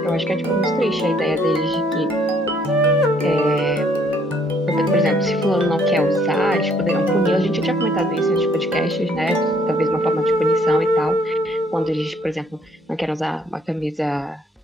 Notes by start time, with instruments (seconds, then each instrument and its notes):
Already playing: kalimba E3 A4, marimba E3 E4 B4, native american-style wooden flute G4
0.09 kalimba C#5
0.27 marimba B3, native american-style wooden flute C#5
0.44 kalimba A3 A4, native american-style wooden flute B4, marimba D5
0.64 marimba A3, native american-style wooden flute A4, kalimba F#5
0.82 native american-style wooden flute F#4
0.99 native american-style wooden flute E4, kalimba A4 C#5, marimba A5
1.18 native american-style wooden flute G4, marimba A4
1.37 native american-style wooden flute F#4, marimba B4, kalimba C#5
1.55 native american-style wooden flute E4, kalimba E4, marimba C#5
1.74 kalimba E5
1.92 kalimba D4, marimba A4
2.10 kalimba A3, marimba A3 E5, native american-style wooden flute C#5
2.29 kalimba F#5
2.48 marimba E4, native american-style wooden flute E4
2.65 kalimba D3, native american-style wooden flute D5, marimba G5
2.84 marimba D3, kalimba B4
3.03 native american-style wooden flute A4
3.20 kalimba D4 F#4, native american-style wooden flute A4, marimba D5
3.38 marimba D4
3.57 marimba E4, kalimba F#4, native american-style wooden flute B4
3.76 kalimba A3, marimba F#4, native american-style wooden flute C#5
3.95 kalimba A4
4.13 marimba D4, kalimba G4
4.31 kalimba D3, marimba D3
4.50 kalimba B4
4.68 marimba A3, native american-style wooden flute E4
4.87 kalimba G3 G4, marimba C#5, native american-style wooden flute D5
5.06 marimba G3, native american-style wooden flute C#5, kalimba E5
5.10 native american-style wooden flute B4
5.26 native american-style wooden flute A4
5.42 native american-style wooden flute G4, kalimba G4 B4, marimba G5
5.61 marimba G4
5.79 marimba A4, kalimba B4, native american-style wooden flute D5
5.97 kalimba D4, marimba B4, native american-style wooden flute C#5
6.15 native american-style wooden flute B4, kalimba D5
6.34 marimba G4, native american-style wooden flute A4, kalimba C#5
6.52 kalimba G3, marimba G3 D5, native american-style wooden flute G4
6.71 kalimba E5
6.88 marimba D4, native american-style wooden flute C#5
7.07 kalimba E3 E4, native american-style wooden flute B4, marimba F#5
7.25 marimba E3, native american-style wooden flute A4, kalimba C#5
7.44 native american-style wooden flute G4
7.62 native american-style wooden flute E4, kalimba E4, marimba E5
7.81 marimba E4
7.99 kalimba G4, marimba F#5
8.17 kalimba B3, native american-style wooden flute G4, marimba G4
8.36 kalimba B4
8.54 kalimba A4
8.72 marimba E3 B4, kalimba E3
8.91 kalimba C#5
9.09 marimba B3
9.27 kalimba A3 A4, marimba A3 D5, native american-style wooden flute A4
9.32 marimba A4 A5, kalimba A5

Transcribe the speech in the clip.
eu acho que é tipo muito triste a ideia deles de que é, por exemplo, se fulano não quer usar, eles poderiam punir. A gente já tinha comentado isso em outros podcasts, né? Talvez uma forma de punição e tal. Quando eles, por exemplo, não querem usar uma camisa